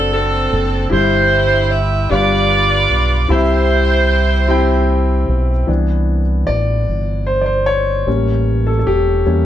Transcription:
Already playing: F#1 C4 D4 F#4 A4 D5
0.13 C4 D4 A4
0.52 F#1
0.89 G1 G2 E4 G4 C5
0.94 E4
1.72 E5
2.09 G1 G2 D4 F4 G4 B4 D5 F5
2.90 B1
3.28 C2 C3 C4 E4 G4 C5 E5 B5
3.32 E4 G4
4.47 C4 E4 G4 G5 B5
5.28 B1
5.67 C2 E3 B3 D4
6.47 A1 D5
6.88 G1
7.27 C5
7.41 D5
7.46 C5
7.66 C#5
8.07 A1 G3 A#3 C#4
8.67 A4
8.79 A4
8.86 E1 G4
9.26 E2 G3 A#3 C#4

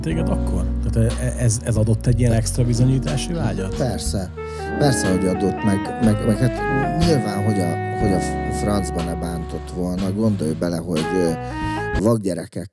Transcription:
Already playing: E3 G3 A3 A#3 D4 E4
0.10 B1 F#3 A#3, brush sweep
0.16 B3 C#4
1.09 brush sweep, snare, hi-hat pedal
1.42 D#2
1.75 A#1
2.08 F#1, brush sweep
2.59 D#4
2.73 F#3 A#3
3.07 F#4, brush sweep, snare, hi-hat pedal
3.58 A#4
3.73 D2, snare
4.05 D#2, brush sweep
4.37 A4
4.59 G4
4.66 D#3 F#3
4.71 A3 C#4
4.77 D#4
4.86 G#4
5.04 brush sweep, snare, hi-hat pedal
5.10 A4
5.35 F#4
5.58 D#4
5.85 B3
6.02 G#1, brush sweep, snare
6.10 C4
6.35 E4
6.58 G#4
6.69 E3 F#3 G#3 C4 D#4
6.83 F4
7.01 G#2, brush sweep, snare, hi-hat pedal
7.09 F#4
7.99 C#2 E3 G#3 B3 C#4, brush sweep
8.05 D#4
8.98 brush sweep, snare, hi-hat pedal
9.97 G#1, brush sweep, snare
10.96 brush sweep, snare, hi-hat pedal
11.03 G#4
11.28 B1 B3
11.51 D#4
11.62 A1
11.78 G#4
11.93 A#1 G#3 A#3 C4 C#4 E4, brush sweep, snare

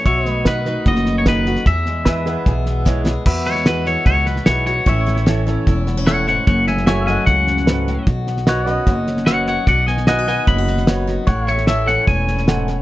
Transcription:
0.05 B1 B2 F#4 C#5 E5, kick, snare
0.26 A3 D#5, snare
0.31 B4
0.45 D#3 D#4 F#4 B4, kick, snare, hi-hat pedal
0.65 D#4 F#4 B4, snare
0.85 F#1 F#2 F#4 D#5, kick, snare
0.96 snare
1.06 D#4, snare
1.18 C#5
1.26 D#3 A3 D#4 F#4 B4, kick, snare, hi-hat pedal
1.46 F#4, snare
1.56 snare
1.66 E2 G#4 E5, kick, snare
1.86 G#3, snare
2.05 E3 E4 G#4 B4 E5, kick, snare, hi-hat pedal
2.26 B3 E4 G#4 B4, snare
2.46 B1 B2 G#4, kick, snare
2.66 B3, snare
2.85 E3 G#3 E4 G#4 C#5, kick, snare, hi-hat pedal
3.06 G#4, snare
3.26 E2 F#4 B4 E5, kick, snare, crash
3.46 G#3 C#5, snare
3.55 snare
3.66 E3 E4 F#4 G#4 B4, snare, hi-hat pedal
3.86 B3 E4 G#4 C#5, snare
4.05 C#2 B2 F#4 C#5, kick, snare
4.26 B3 B4, snare
4.36 snare
4.46 B1 E3 G#3 E4 G#4 B4 C#5, snare, hi-hat pedal
4.66 F#4 C#5, snare
4.86 A1 A2 E3 A3 C#4 E4 C#5 E5, kick, snare
5.06 A3, snare
5.17 snare
5.26 E3 E4 A4 C#5, snare, hi-hat pedal
5.47 C#4 E4 A4 C#5, snare
5.67 E1 E2 E4, kick, snare
5.87 B3, snare
5.97 C#4, snare
6.06 A2 E4 A4 C#5 F#5, snare, hi-hat pedal
6.28 G#2 C#5 F#5, snare
6.47 F#1 F#2 E4 C#5 F#5, kick, snare
6.68 A3 E5 G#5, snare
6.77 snare
6.86 F#3 E4 F#4 A4 C#5 E5 G#5, snare, hi-hat pedal
7.06 C#4 F#4 A4 D#5 E5 G#5, snare
7.14 F#5
7.26 C#2 C#3 E4 F#5, kick, snare
7.47 C#4, snare
7.57 snare
7.66 G#2 F#4 A4 B4, snare, hi-hat pedal
7.87 A2, snare
8.07 B1 B2 F#4, kick, snare
8.27 B3, snare
8.37 snare
8.46 D#3 F#4 B4 C#5 D#5 F#5, snare, hi-hat pedal
8.66 C#4 F#4 B4 D#5, snare
8.74 D#5
8.87 F#1 F#2 F#4, kick, snare
9.07 C#4, snare
9.17 snare
9.26 D#3 B3 F#4 B4 C#5 D#5 F#5, snare, hi-hat pedal
9.47 F#4 C#5 F#5, snare
9.67 B1 B2 F#4 D5 F#5, kick, snare
9.87 B3 D#5 G#5, snare
9.97 snare
10.07 D#3 E4 F#4 B4 D#5 F#5 G#5, snare, hi-hat pedal
10.19 F#4
10.27 D#4 F#4 B4 D#5 G#5, snare
10.47 F#1 F#2 E4 B5, kick, snare
10.58 F#4
10.67 D#4, snare
10.77 snare
10.87 D#3 B3 F#4 B4 C#5, snare, hi-hat pedal
11.07 F#4, snare
11.27 A1 A2 E4 C#5 F#5, kick, snare
11.48 A3 C#5, snare
11.53 E5
11.58 snare
11.67 E3 E4 A4 C#5 E5, snare, hi-hat pedal
11.86 C#4 A4 C#5 E5 F#5, snare
12.07 E1 E2 E4 G#5, kick, snare
12.28 C#4, snare
12.38 snare
12.47 G#2 A4 C#5 F#5, snare, hi-hat pedal
12.68 A2, snare

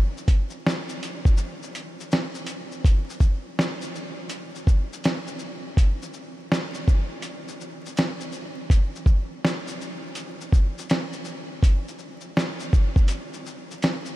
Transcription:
0.17 shaker
0.28 kick, closed hi-hat, shaker
0.50 shaker
0.66 snare, shaker
0.89 shaker
1.03 closed hi-hat, shaker
1.25 kick, shaker
1.37 shaker
1.63 shaker
1.75 closed hi-hat, shaker
2.00 shaker
2.12 snare, shaker
2.35 shaker
2.46 closed hi-hat, shaker
2.71 shaker
2.85 kick, closed hi-hat, shaker
3.10 shaker
3.20 kick, shaker
3.59 snare, closed hi-hat, shaker
3.81 shaker
3.95 shaker
4.29 closed hi-hat, shaker
4.55 shaker
4.67 kick, shaker
4.93 shaker
5.04 snare, closed hi-hat, shaker
5.27 shaker
5.39 shaker
5.77 kick, closed hi-hat, shaker
6.02 shaker
6.13 shaker
6.52 snare, closed hi-hat, shaker
6.74 shaker
6.88 kick, shaker
7.22 closed hi-hat, shaker
7.48 shaker
7.61 shaker
7.86 shaker
7.97 snare, closed hi-hat, shaker
8.21 shaker
8.32 shaker
8.70 kick, closed hi-hat, shaker
8.96 shaker
9.06 kick, shaker
9.45 snare, closed hi-hat, shaker
9.67 shaker
9.81 shaker
10.15 closed hi-hat, shaker
10.41 shaker
10.52 kick, shaker
10.78 shaker
10.90 snare, closed hi-hat, shaker
11.13 shaker
11.25 shaker
11.63 kick, closed hi-hat, shaker
11.88 shaker
11.99 shaker
12.21 shaker
12.37 snare, closed hi-hat, shaker
12.60 shaker
12.73 kick, shaker
12.96 kick, shaker
13.08 closed hi-hat, shaker
13.34 shaker
13.46 shaker
13.71 shaker
13.82 snare, closed hi-hat, shaker
14.06 shaker

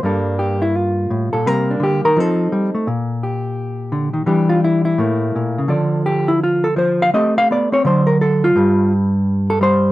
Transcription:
0.03 G2 G3 A#3 D4 A4
0.39 G4
0.62 E4
0.77 F4
1.10 A2
1.33 A#2 A4
1.46 C3 G3 A#3 A#4
1.71 D4
1.80 D3 G4
2.05 D#3 A#4
2.16 F3 C4 D#4 A4
2.52 G3
2.75 A3
2.87 A#2
3.23 G4
3.92 D3
4.14 D#3
4.26 E3 G3 D4 G4
4.49 F4
4.64 E4
4.85 E4
4.98 A2 A3 A#3
5.36 A#2
5.58 C#3
5.68 D3 F3 A4 D5
6.06 G4
6.28 E4
6.44 F4
6.64 A4
6.76 F3 C5
7.02 F5
7.14 A3 C4 G4 A4 D#5
7.38 F5
7.51 B3 D5
7.72 C4 C#5
7.85 D3 F#3 D4 C5
8.07 A#4
8.21 A4
8.44 F4
8.56 G2 G3
9.50 A4
9.61 G3 C5

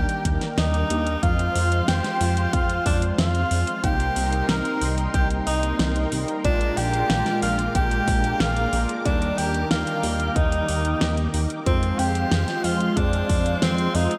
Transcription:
Already playing: D#3 G3 A#3 D4 G4 A#4 G5 D6
0.09 closed hi-hat
0.25 D#2, kick, closed hi-hat
0.41 snare, closed hi-hat
0.58 D#2 D#4 D#5, snare, closed hi-hat
0.74 closed hi-hat
0.90 D#2 G3 A#3 D4 D#4, closed hi-hat
1.07 closed hi-hat
1.23 F2 F3 G#3 C4 F4 C5 F5 C6, kick, closed hi-hat
1.39 closed hi-hat
1.55 F2, open hi-hat
1.72 closed hi-hat
1.88 F2 G4 G5, snare, closed hi-hat
2.04 snare, closed hi-hat
2.21 F2, open hi-hat
2.37 closed hi-hat
2.53 F2 F4 F5, kick, closed hi-hat
2.70 closed hi-hat
2.86 F2 D4 D5, kick, open hi-hat
3.02 closed hi-hat
3.18 F2 F4 F5, snare, closed hi-hat
3.35 closed hi-hat
3.51 F2 F3 G#3 C4 F4, open hi-hat
3.67 closed hi-hat
3.84 C2 C3 G3 A#3 C4 D#4 G4 A#4 G5 C6, kick, closed hi-hat
4.00 closed hi-hat
4.16 C2, open hi-hat
4.33 closed hi-hat
4.49 C2 A#4 A#5, snare, closed hi-hat
4.65 closed hi-hat
4.82 C2, open hi-hat
4.98 closed hi-hat
5.14 C2 G4 G5, kick, closed hi-hat
5.30 closed hi-hat
5.47 C2 D#4 D#5, open hi-hat
5.63 closed hi-hat
5.79 C2, snare, closed hi-hat
5.96 closed hi-hat
6.12 C2 G3 A#3 C4 D#4, open hi-hat
6.28 closed hi-hat
6.45 A#1 A#2 G#3 A#3 D4 F4 D5 D6, kick, closed hi-hat
6.61 closed hi-hat
6.77 A#1 G4 G5, open hi-hat
6.93 closed hi-hat
7.10 A#1, snare, closed hi-hat
7.26 snare, closed hi-hat
7.42 A#1 F4 F5, open hi-hat
7.59 closed hi-hat
7.75 A#1 G4 G5, kick, closed hi-hat
7.91 closed hi-hat
8.08 A#1, kick, open hi-hat
8.24 closed hi-hat
8.40 A#1 F4 F5, snare, closed hi-hat
8.57 closed hi-hat
8.73 A#1 G#3 A#3 D4 F4, open hi-hat
8.89 closed hi-hat
9.05 D#2 D#3 G3 A#3 D4 D5 G5, kick, closed hi-hat
9.22 closed hi-hat
9.38 D#2 G4 G5, open hi-hat
9.54 closed hi-hat
9.71 D#2 F4 F5, snare, closed hi-hat
9.87 closed hi-hat
10.03 D#2, open hi-hat
10.20 closed hi-hat
10.36 D#2 D#4 D#5, kick, closed hi-hat
10.52 closed hi-hat
10.68 D#2 G3 A#3 D#4, open hi-hat
10.85 closed hi-hat
11.01 D#2, snare, closed hi-hat
11.17 G3 A#3 D4 D#4, closed hi-hat
11.34 D#2, open hi-hat
11.50 closed hi-hat
11.66 F2 F3 G#3 C4 F4 C5 F5 C6, kick, closed hi-hat
11.83 closed hi-hat
11.99 F2 G4 G5, open hi-hat
12.15 closed hi-hat
12.32 F2, snare, closed hi-hat
12.48 snare, closed hi-hat
12.64 F2 F4 F5, open hi-hat
12.80 closed hi-hat
12.97 F2 D4 D5, kick, closed hi-hat
13.13 closed hi-hat
13.29 F2, kick, open hi-hat
13.46 closed hi-hat
13.62 F2 C4 C5, snare, closed hi-hat
13.78 closed hi-hat
13.95 F2 F3 G#3 C4 D#4 F4 D#5, open hi-hat
14.11 closed hi-hat

